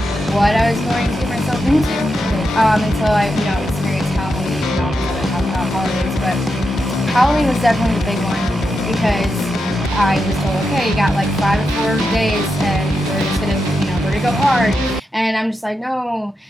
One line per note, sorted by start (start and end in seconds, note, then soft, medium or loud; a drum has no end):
0.00 0.11 G2 medium
0.00 0.11 D3 medium
0.00 0.12 G3 medium
0.12 0.24 G1 medium
0.12 0.27 G2 medium
0.12 0.27 D3 medium
0.12 open hi-hat medium
0.28 0.40 G1 medium
0.28 0.42 G2 medium
0.28 0.43 D3 medium
0.28 snare loud
0.28 open hi-hat medium
0.43 0.55 G1 medium
0.43 0.58 G2 medium
0.43 0.58 D3 medium
0.43 kick medium
0.43 open hi-hat medium
0.59 0.70 G1 medium
0.59 0.73 G2 medium
0.59 0.74 D3 medium
0.59 kick loud
0.59 open hi-hat medium
0.74 0.85 G1 medium
0.74 0.89 G2 medium
0.74 0.89 D3 medium
0.74 open hi-hat medium
0.90 1.01 G1 medium
0.90 1.05 G2 medium
0.90 1.05 D3 medium
0.90 1.06 G3 loud
0.90 snare loud
0.90 open hi-hat medium
1.05 1.17 G1 medium
1.05 1.20 G2 medium
1.05 1.20 D3 medium
1.05 kick medium
1.05 open hi-hat medium
1.21 1.33 G1 medium
1.21 1.36 G2 medium
1.21 1.36 D3 medium
1.21 kick medium
1.21 open hi-hat medium
1.37 1.48 G1 medium
1.37 1.51 G2 medium
1.37 1.51 D3 medium
1.37 open hi-hat medium
1.51 1.63 G1 medium
1.51 1.67 G2 medium
1.51 1.67 D3 medium
1.51 snare loud
1.51 open hi-hat medium
1.68 1.79 G1 medium
1.68 1.82 G2 medium
1.68 1.82 D3 medium
1.68 kick medium
1.68 open hi-hat medium
1.83 1.94 D2 medium
1.83 1.98 D3 medium
1.83 1.98 A3 medium
1.83 1.99 D4 medium
1.83 kick medium
1.83 open hi-hat medium
1.98 2.10 D2 medium
1.98 2.13 D3 medium
1.98 2.13 A3 medium
1.98 open hi-hat medium
2.14 2.25 A1 medium
2.14 2.27 A2 medium
2.14 2.28 E3 loud
2.14 2.29 A3 loud
2.14 snare loud
2.14 open hi-hat medium
2.29 2.41 A1 medium
2.29 2.43 A2 medium
2.29 2.44 E3 medium
2.29 kick medium
2.29 open hi-hat medium
2.44 2.56 G1 loud
2.44 2.59 G2 medium
2.44 2.60 D3 loud
2.44 2.60 G3 medium
2.44 kick loud
2.44 open hi-hat medium
2.60 2.72 G1 medium
2.60 2.74 G2 medium
2.60 2.75 D3 medium
2.60 open hi-hat medium
2.76 2.87 G1 loud
2.76 2.90 G2 medium
2.76 2.90 D3 medium
2.76 snare loud
2.76 open hi-hat medium
2.91 3.03 G1 medium
2.91 3.05 G2 medium
2.91 3.05 D3 medium
2.91 kick medium
2.91 open hi-hat soft
3.06 3.18 G1 medium
3.06 3.21 G2 medium
3.06 3.21 D3 medium
3.06 kick loud
3.06 open hi-hat medium
3.22 3.34 G1 medium
3.22 3.35 G2 medium
3.22 3.36 D3 medium
3.22 open hi-hat medium
3.36 3.50 G1 medium
3.36 3.51 G2 medium
3.36 3.51 D3 medium
3.36 3.53 G3 medium
3.36 snare medium
3.36 open hi-hat medium
3.52 3.64 G1 medium
3.52 3.66 G2 medium
3.52 3.67 D3 medium
3.52 kick medium
3.52 open hi-hat medium
3.68 3.80 G1 medium
3.68 3.82 G2 medium
3.68 3.83 D3 medium
3.68 kick loud
3.68 open hi-hat medium
3.83 3.95 G1 medium
3.83 3.98 G2 medium
3.83 3.98 D3 medium
3.83 open hi-hat medium
3.99 4.11 G1 medium
3.99 4.14 G2 medium
3.99 4.14 D3 medium
3.99 snare loud
3.99 open hi-hat medium
4.15 4.26 G1 medium
4.15 4.29 G2 medium
4.15 4.30 D3 medium
4.15 kick medium
4.15 open hi-hat medium
4.30 4.42 G1 medium
4.30 4.44 G2 medium
4.30 4.45 D3 medium
4.30 kick medium
4.30 open hi-hat medium
4.46 4.58 D2 medium
4.46 4.60 G2 medium
4.46 4.60 D3 medium
4.46 open hi-hat medium
4.62 4.73 C2 medium
4.62 4.76 C3 medium
4.62 4.77 G3 medium
4.62 4.77 C4 medium
4.62 snare medium
4.77 4.93 C2 medium
4.77 4.91 C3 medium
4.77 4.92 G3 medium
4.77 floor tom medium
4.93 5.04 C2 loud
4.93 5.07 C3 medium
4.93 5.08 G3 medium
4.93 5.08 C4 medium
4.93 kick loud
4.93 crash medium
5.09 5.20 C2 medium
5.09 5.23 C3 medium
5.09 5.23 G3 medium
5.09 open hi-hat medium
5.24 5.35 C2 medium
5.24 5.38 C3 medium
5.24 5.38 G3 medium
5.24 snare loud
5.24 open hi-hat medium
5.39 5.50 C2 medium
5.39 5.53 C3 medium
5.39 5.53 G3 medium
5.39 kick medium
5.39 open hi-hat medium
5.55 5.66 C2 medium
5.55 5.69 C3 medium
5.55 5.69 G3 medium
5.55 kick medium
5.55 open hi-hat medium
5.71 5.81 C2 medium
5.71 5.83 C3 medium
5.71 5.84 G3 medium
5.71 open hi-hat medium
5.85 5.97 C2 medium
5.85 5.99 C3 medium
5.85 5.99 G3 medium
5.85 6.00 C4 loud
5.85 snare loud
5.85 open hi-hat medium
6.00 6.12 C2 medium
6.00 6.15 C3 medium
6.00 6.15 G3 medium
6.00 kick medium
6.00 open hi-hat medium
6.16 6.28 C2 loud
6.16 6.30 C3 medium
6.16 6.30 G3 medium
6.16 kick medium
6.16 open hi-hat medium
6.31 6.43 C2 medium
6.31 6.45 C3 medium
6.31 6.46 G3 medium
6.31 open hi-hat medium
6.47 6.58 C2 medium
6.47 6.61 C3 medium
6.47 6.61 G3 medium
6.47 snare loud
6.47 open hi-hat medium
6.62 6.74 C2 medium
6.62 6.76 C3 medium
6.62 6.77 G3 medium
6.62 kick medium
6.62 open hi-hat medium
6.77 6.89 C2 medium
6.77 6.92 C3 medium
6.77 6.92 G3 medium
6.77 kick medium
6.77 open hi-hat medium
6.93 7.05 C2 medium
6.93 7.07 C3 medium
6.93 7.07 G3 medium
6.93 open hi-hat medium
7.08 7.20 A1 medium
7.08 7.23 C3 medium
7.08 7.23 G3 medium
7.08 7.24 C4 medium
7.08 snare loud
7.08 open hi-hat medium
7.24 7.35 A#1 medium
7.24 7.38 A#2 medium
7.24 7.38 F3 medium
7.24 7.39 A#3 medium
7.24 kick loud
7.24 open hi-hat medium
7.39 7.51 A#1 medium
7.39 7.53 A#2 medium
7.39 7.53 F3 medium
7.39 open hi-hat medium
7.54 7.66 A#1 medium
7.54 7.68 A#2 medium
7.54 7.68 F3 medium
7.54 open hi-hat medium
7.69 7.82 A#1 medium
7.69 7.84 A#2 medium
7.69 7.84 F3 medium
7.69 snare loud
7.69 open hi-hat medium
7.85 7.96 A#1 medium
7.85 7.99 A#2 medium
7.85 8.00 F3 medium
7.85 kick medium
7.85 open hi-hat medium
8.01 8.12 A#1 medium
8.01 8.15 A#2 medium
8.01 8.15 F3 medium
8.01 kick medium
8.01 open hi-hat medium
8.16 8.28 A#1 medium
8.16 8.29 A#2 medium
8.16 8.30 F3 medium
8.16 open hi-hat medium
8.30 8.43 A#1 medium
8.30 8.45 A#2 medium
8.30 8.46 F3 medium
8.30 8.46 A#3 loud
8.30 snare loud
8.30 open hi-hat medium
8.46 8.59 A#1 medium
8.46 8.61 A#2 medium
8.46 8.61 F3 medium
8.46 kick medium
8.46 open hi-hat medium
8.62 8.74 A#1 loud
8.62 8.76 A#2 medium
8.62 8.77 F3 medium
8.62 kick medium
8.62 open hi-hat medium
8.78 8.89 A#1 medium
8.78 8.92 A#2 medium
8.78 8.92 F3 medium
8.78 open hi-hat medium
8.93 9.05 A#1 medium
8.93 9.07 A#2 medium
8.93 9.07 F3 medium
8.93 snare loud
8.93 open hi-hat medium
9.08 9.20 A#1 medium
9.08 9.22 A#2 medium
9.08 9.22 F3 medium
9.08 kick medium
9.08 open hi-hat medium
9.24 9.35 A#1 medium
9.24 9.38 A#2 medium
9.24 9.38 F3 medium
9.24 kick loud
9.24 open hi-hat medium
9.39 9.50 A#1 medium
9.39 9.53 A#2 medium
9.39 9.53 F3 medium
9.39 open hi-hat medium
9.54 9.66 F2 medium
9.54 9.68 A#2 medium
9.54 9.68 F3 medium
9.54 9.70 A#3 medium
9.54 snare loud
9.54 open hi-hat medium
9.69 9.82 A#1 medium
9.69 9.83 A#2 medium
9.69 9.84 F3 medium
9.69 snare medium
9.84 9.96 G1 medium
9.84 9.99 G2 medium
9.84 10.00 D3 loud
9.84 10.00 G3 medium
9.84 kick loud
9.84 open hi-hat medium
9.84 crash medium
10.01 10.12 G1 medium
10.01 10.15 G2 medium
10.01 10.15 D3 medium
10.01 open hi-hat medium
10.15 10.27 G1 medium
10.15 10.30 G2 medium
10.15 10.30 D3 medium
10.15 snare loud
10.15 open hi-hat medium
10.31 10.42 G1 medium
10.31 10.45 G2 medium
10.31 10.45 D3 medium
10.31 kick medium
10.31 open hi-hat medium
10.46 10.58 G1 medium
10.46 10.60 G2 medium
10.46 10.61 D3 medium
10.46 11.08 G3 medium
10.46 kick loud
10.46 open hi-hat medium
10.61 10.73 G1 medium
10.61 10.75 G2 medium
10.61 10.76 D3 medium
10.61 open hi-hat medium
10.76 10.88 G1 medium
10.76 10.91 G2 medium
10.76 10.92 D3 medium
10.76 10.92 G3 loud
10.76 snare loud
10.76 open hi-hat medium
10.92 11.03 G1 medium
10.92 11.06 G2 medium
10.92 11.07 D3 medium
10.92 kick medium
10.92 open hi-hat medium
11.07 11.19 G1 medium
11.07 11.21 G2 medium
11.07 11.22 D3 medium
11.07 11.69 G3 loud
11.07 kick medium
11.07 open hi-hat medium
11.23 11.34 G1 medium
11.23 11.37 G2 medium
11.23 11.37 D3 medium
11.23 open hi-hat medium
11.38 11.50 G1 medium
11.38 11.52 G2 medium
11.38 11.52 D3 medium
11.38 snare loud
11.38 open hi-hat medium
11.54 11.65 G1 medium
11.54 11.68 G2 medium
11.54 11.68 D3 medium
11.54 kick medium
11.54 open hi-hat soft
11.69 11.80 D2 medium
11.69 11.83 D3 loud
11.69 11.84 A3 medium
11.69 11.84 D4 medium
11.69 kick loud
11.69 open hi-hat medium
11.84 11.95 D2 medium
11.84 11.98 D3 medium
11.84 11.98 A3 medium
11.84 open hi-hat medium
11.99 12.10 A1 medium
11.99 12.13 A2 medium
11.99 12.13 E3 medium
11.99 12.15 A3 loud
11.99 snare loud
11.99 open hi-hat medium
12.14 12.31 A1 loud
12.14 12.28 A2 medium
12.14 12.28 E3 medium
12.14 kick medium
12.14 open hi-hat medium
12.29 12.40 G1 medium
12.29 12.43 G2 medium
12.29 12.44 D3 medium
12.29 12.44 G3 loud
12.29 kick medium
12.29 open hi-hat medium
12.45 12.56 G1 medium
12.45 12.59 G2 medium
12.45 12.59 D3 medium
12.45 open hi-hat medium
12.60 12.71 G1 loud
12.60 12.74 G2 medium
12.60 12.74 D3 medium
12.60 snare loud
12.60 open hi-hat medium
12.75 12.86 G1 loud
12.75 12.89 G2 medium
12.75 12.89 D3 medium
12.75 kick medium
12.75 open hi-hat medium
12.90 13.01 G1 medium
12.90 13.04 G2 medium
12.90 13.04 D3 medium
12.90 13.53 G3 medium
12.90 kick loud
12.90 open hi-hat medium
13.05 13.16 G1 medium
13.05 13.20 G2 medium
13.05 13.20 D3 medium
13.05 open hi-hat medium
13.20 13.31 G1 medium
13.20 13.35 G2 medium
13.20 13.35 D3 medium
13.20 13.36 G3 loud
13.20 snare loud
13.20 open hi-hat medium
13.36 13.47 G1 loud
13.36 13.50 G2 medium
13.36 13.50 D3 medium
13.36 kick medium
13.36 open hi-hat medium
13.51 13.62 G1 loud
13.51 13.65 G2 medium
13.51 13.65 D3 medium
13.51 14.15 G3 loud
13.51 kick medium
13.51 open hi-hat medium
13.66 13.77 G1 medium
13.66 13.80 G2 medium
13.66 13.81 D3 medium
13.66 open hi-hat medium
13.81 13.92 G1 loud
13.81 13.95 G2 medium
13.81 13.96 D3 medium
13.81 snare loud
13.81 open hi-hat medium
13.97 14.08 G1 medium
13.97 14.11 G2 medium
13.97 14.11 D3 medium
13.97 kick medium
13.97 open hi-hat medium
14.12 14.23 G1 medium
14.12 14.26 G2 medium
14.12 14.26 D3 medium
14.12 14.44 G3 medium
14.12 kick loud
14.12 open hi-hat medium
14.27 14.38 B1 medium
14.27 14.41 G2 medium
14.27 14.41 D3 medium
14.27 open hi-hat medium
14.42 14.54 C2 medium
14.42 14.56 C3 medium
14.42 14.56 G3 medium
14.42 14.57 C4 loud
14.42 snare loud
14.42 open hi-hat medium
14.57 14.73 C2 medium
14.57 14.71 C3 medium
14.57 14.71 G3 medium
14.57 snare medium
14.72 14.84 C2 medium
14.72 14.86 C3 medium
14.72 14.87 G3 medium
14.72 14.87 C4 loud
14.72 kick loud
14.72 crash loud
14.88 14.99 C2 medium
14.88 15.00 C3 medium
14.88 15.00 G3 medium
14.88 open hi-hat medium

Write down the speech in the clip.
what I was going to get myself into Hmm. um, until I, you know, experienced Halloween and all these other ho- uh, holidays. But Halloween was definitely the big one because I was told, okay, you got like five or four days, and we're just gonna, you know, we're gonna go hard. And I'm just like, no.